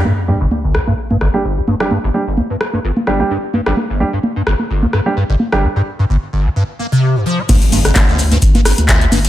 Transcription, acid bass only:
X:1
M:4/4
L:1/16
Q:"Swing 16ths" 1/4=129
K:Cm
V:1 name="Acid bass" clef=bass
G,, z G,, G,,, z G,,, A,, G,, z G,, G,,, z G,,, A,, G,, z | G,, G,,, z G,,, A,, G,, z G,, G,,, z G,,, A,, G,, z G,, G,,, | z G,,, A,, G,, z G,, G,,, z G,,, A,, G,, z G,, G,,, z G,,, | A,, G,, z G,, G,,, z G,,, A,, G,, z B, C,2 G,, F, B, |
G,, z G,, G,,, z G,,, A,, G,, z G,, G,,, z G,,, A,, G,, z |]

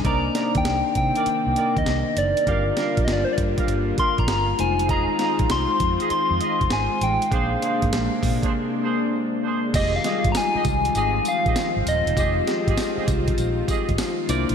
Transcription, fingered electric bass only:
X:1
M:4/4
L:1/16
Q:"Swing 16ths" 1/4=99
K:Fdor
V:1 name="Fingered electric bass" clef=bass
C,,2 z E,, C,, z C, z2 C,, z E,, C,, z _G,,, z | G,,,2 z B,,, G,,, z G,, z G,,,2 z B,,, G,,,2 F,,,2- | F,,,2 z B,,, C,, z F,, z2 F,, z F,,, A,,, z =A,,, z | B,,,2 z A,,, B,,, z B,, z8 z |
F,,,2 z A,,, z2 C,,2 A,,,2 z B,,, z A,,, E,,, =E,,, | F,,,2 z A,,, z2 C,,2 B,,,2 z A,,, z2 C,, =B,,, |]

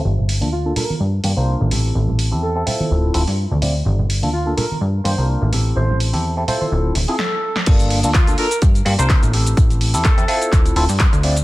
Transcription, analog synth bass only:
X:1
M:4/4
L:1/16
Q:"Swing 16ths" 1/4=126
K:Gdor
V:1 name="Analog synth bass" clef=bass
G,,,3 D,,3 z2 G,,2 G,, C,,2 A,,,3 | A,,,3 E,,3 z2 D,,,2 D,,, G,,2 D,,3 | G,,,3 D,,3 z2 G,,2 G,, C,,2 A,,,3 | A,,,3 E,,3 z2 D,,,2 D,,, z4 z |
G,,,3 D,,3 z2 G,,2 G,, C,,2 A,,,3 | A,,,3 E,,3 z2 D,,,2 D,,, G,,2 D,,3 |]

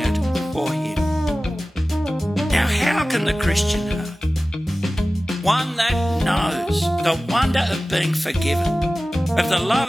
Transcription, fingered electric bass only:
X:1
M:4/4
L:1/16
Q:"Swing 16ths" 1/4=98
K:Fm
V:1 name="Fingered electric bass" clef=bass
E,,2 z C,2 z E,,2 C,2 z E,,2 z G,,2 | E,,2 z C,2 z E,,2 C,2 z E,,2 z G,,2 | F,,2 z E,2 z F,,2 E,2 z F,,2 z B,,2 | F,,2 z E,2 z F,,2 E,2 z F,,2 z B,,2 |]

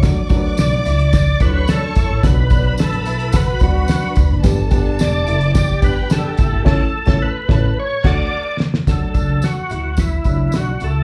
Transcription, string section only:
X:1
M:4/4
L:1/16
Q:1/4=109
K:D
V:1 name="String section"
[dd']8- [dd']2 [cc']6 | [Bb]16 | [Aa]8 [Gg]8 | [Aa]2 z [Aa]2 z [Aa]2 z2 [Ff]2 z4 |
z16 |]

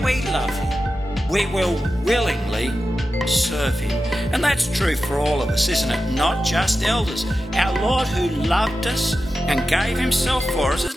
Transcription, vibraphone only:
X:1
M:4/4
L:1/16
Q:"Swing 16ths" 1/4=132
K:Aphr
V:1 name="Vibraphone"
z2 g6 z8 | z2 f2 z6 z c2 z3 | z2 d d z8 z2 d2 | z2 e2 z2 g2 z8 |
z2 g6 z8 | z2 f2 z6 z c2 z3 |]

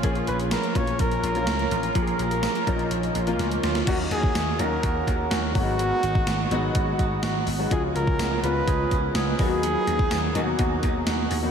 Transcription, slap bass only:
X:1
M:4/4
L:1/16
Q:1/4=125
K:Ebm
V:1 name="Slap bass" clef=bass
B,,,2 B,,,3 z B,,,2 B,,,2 B,,,2 D,,2 =A,,,2 | B,,,2 B,,,3 z B,,,2 B,,,2 B,,,2 D,,2 =D,,2 | E,,2 E,,2 E,,2 E,,2 E,,2 E,,2 E,,2 A,,,2- | A,,,2 A,,,2 A,,,2 A,,,2 A,,,2 A,,,2 A,,,2 A,,,2 |
D,,2 D,,2 D,,2 D,,2 D,,2 D,,2 D,,2 ^D,,2- | ^D,,2 D,,2 D,,2 D,,2 D,,2 D,,2 D,,2 D,,2 |]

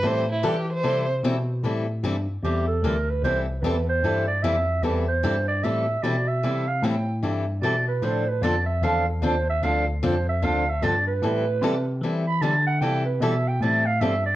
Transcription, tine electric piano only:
X:1
M:4/4
L:1/8
Q:"Swing" 1/4=150
K:Am
V:1 name="Tine electric piano" clef=bass
A,,2 E,2 C,2 B,,2 | A,,2 G,, G,, E,,2 D,,2 | C,,2 E,,2 G,,2 F,,2 | E,,2 G,,2 A,, A,, B,,2 |
C,2 A,,2 G,,2 B,,2 | A,,2 F,,2 E,,2 ^D,,2 | D,,2 F,,2 D,,2 G,,2 | A,,2 C,2 E,2 D,2 |
C,2 B,,2 A,,2 G,,2 |]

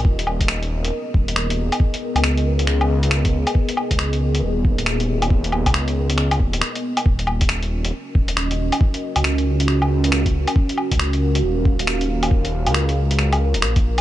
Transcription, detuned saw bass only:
X:1
M:4/4
L:1/16
Q:"Swing 16ths" 1/4=137
K:Ebm
V:1 name="Detuned saw bass" clef=bass
E,,,8 z2 E,,,4- E,,, z | z3 D,,12 z | z3 D,,4- D,, E,,,3 E,,,4- E,,,- | E,,,3 D,,6- D,, E,,,2 z4 |
E,,,8 z2 E,,,4- E,,, z | z3 D,,12 z | z3 D,,4- D,, E,,,3 E,,,4- E,,,- | E,,,3 D,,8 E,,, B,,,4 |]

